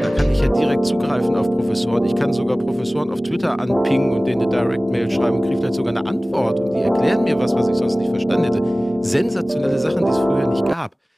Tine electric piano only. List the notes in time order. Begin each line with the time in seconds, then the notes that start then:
Already playing: G3 A#3 D4 F4 G4 A#4 C5
0.01 A4 D5
0.39 F4 A#4
0.50 G3 A#3 C4
0.56 F4 A4
1.16 G3 A#3 C4
1.21 F4 A4
1.95 G3 A#3 C4
2.00 F4 G4
3.69 G3 C4 E4
3.74 F4 A4
4.33 G3 C4 E4
4.39 F4 A4
5.12 G3 C4 E4
5.17 F4 A4
6.33 G4 C5
6.49 A4 D5
6.75 A4 E5
6.84 G3 A#3 C4
6.90 F4 A4
7.49 G3 A#3 C4
7.53 F4 A4
8.28 G3 A#3 C4
8.33 F4 A4
9.49 A4 D5
9.63 G4 C5
9.87 F4 A#4
10.02 G3 C4 E4
10.08 F4 A4
10.63 G3 C4 E4
10.68 F4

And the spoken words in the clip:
Da kann ich ja direkt zugreifen auf Professoren. Ich kann sogar Professoren auf Twitter anpingen und denen eine Direct-Mail schreiben und kriege vielleicht sogar eine Antwort und die erklären mir was, was ich sonst nicht verstanden hätte. Sensationelle Sachen, die es früher nicht gab.